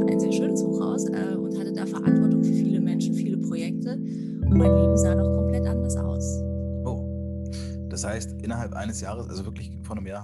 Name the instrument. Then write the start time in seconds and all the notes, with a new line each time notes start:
tine electric piano
Already playing: G3 C4 E4 A4
2.06 E3 A3 C4
4.42 E2
4.47 B2
4.51 G3
4.56 E4
4.60 B4
4.65 D5